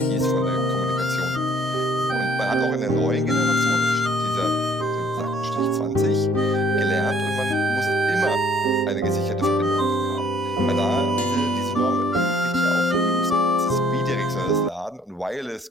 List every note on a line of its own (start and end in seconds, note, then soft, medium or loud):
0.00 2.89 C3 medium
0.00 2.87 D#3 medium
0.00 0.19 A#4 soft
0.17 2.49 C4 medium
0.17 2.85 A#4 soft
0.22 0.44 C5 medium
0.43 1.00 D#5 medium
0.57 2.10 A#3 soft
0.99 1.39 F5 medium
1.36 4.42 D#4 soft
1.36 2.13 D#5 medium
1.74 2.50 G4 medium
2.12 2.49 A#3 soft
2.12 2.69 G5 medium
2.51 2.96 A#3 soft
2.51 2.97 C4 medium
2.51 2.97 G4 medium
2.89 5.91 A#2 medium
2.89 5.94 D#3 medium
2.89 3.28 G4 medium
3.27 5.55 C#4 soft
3.27 5.95 G4 medium
3.27 4.08 F5 medium
3.66 5.16 A#3 soft
4.06 4.83 D#5 medium
4.42 5.91 D#4 soft
4.80 5.56 G4 soft
4.80 5.22 C5 medium
5.17 5.54 A#3 medium
5.17 5.29 C#5 medium
5.28 5.35 C5 medium
5.34 5.77 C#5 medium
5.56 6.02 A#3 medium
5.56 6.02 C#4 medium
5.56 6.03 G4 medium
5.95 8.98 G#2 medium
5.95 9.02 D#3 medium
5.95 6.35 G4 medium
6.33 8.63 C4 soft
6.33 9.02 G4 medium
6.33 6.56 D#5 medium
6.55 7.14 G5 medium
6.71 8.23 G#3 medium
7.12 7.55 G#5 medium
7.50 8.99 D#4 soft
7.50 8.30 G5 medium
7.87 8.63 G4 medium
8.24 8.62 G#3 soft
8.29 8.85 A#5 medium
8.64 9.10 G#3 soft
8.64 9.10 C4 medium
8.64 9.10 G4 medium
9.02 10.57 G2 medium
9.02 10.55 F3 medium
9.02 9.42 G4 medium
9.41 10.65 D4 medium
9.41 13.32 G4 medium
9.41 9.58 D5 medium
9.58 9.64 D5 medium
9.62 9.82 D#5 medium
9.80 10.65 C4 soft
9.80 10.20 C5 medium
10.19 11.36 B4 medium
10.56 12.15 G2 medium
10.56 12.13 F3 medium
10.56 12.10 G3 soft
10.56 12.11 B3 soft
10.56 10.96 F4 soft
10.95 11.18 D4 soft
10.95 11.75 G4 soft
11.18 12.15 F4 soft
11.36 11.75 B3 soft
11.36 11.73 B4 medium
11.75 12.22 B3 soft
11.75 12.22 D4 soft
11.75 12.23 G4 medium
11.75 12.16 D5 medium
12.15 14.69 F3 medium
12.15 12.53 F5 medium
12.53 12.91 C4 soft
12.53 14.69 C4 medium
12.53 12.94 F5 medium
12.92 13.68 G#3 medium
12.92 14.46 C4 soft
12.92 14.08 F4 soft
12.92 13.30 D#5 medium
13.30 14.69 G#4 medium
13.30 13.71 D5 medium
13.69 14.47 C3 medium
13.69 14.46 G#3 soft
13.69 14.69 C5 medium
14.09 14.69 F4 soft
14.47 14.69 D#3 medium
14.47 14.69 G#3 soft
14.47 14.69 C4 soft
14.47 14.69 G#4 medium